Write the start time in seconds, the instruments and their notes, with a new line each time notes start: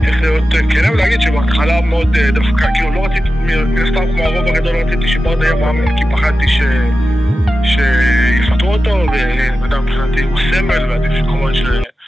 Already playing: ambient pad G#3 A#3 D#4, synth pluck G#5
0.02 808-style bass A#1
0.83 808-style bass F3
0.93 808-style bass A#1
1.03 808-style bass A#1, synth pluck F5
2.04 808-style bass A#1
2.64 808-style bass D#1, ambient pad D3 D#3 F4 G4, synth pluck G5
3.24 808-style bass D#1
4.25 808-style bass D#1, synth pluck D#5
5.26 808-style bass D#1
5.46 synth pluck D5
5.56 808-style bass A#1
5.66 synth pluck A#4
5.86 808-style bass A#1, ambient pad G#3 D#4, synth pluck G#5
6.47 808-style bass A#1
7.27 808-style bass F3
7.37 808-style bass A#1
7.47 808-style bass A#1, synth pluck F5
8.48 808-style bass A#1
9.08 808-style bass D#1, ambient pad D3 D#3 A#3 F4 G4, synth pluck G5
9.69 808-style bass D#1
10.69 808-style bass D#1, synth pluck D#5
11.70 808-style bass D#1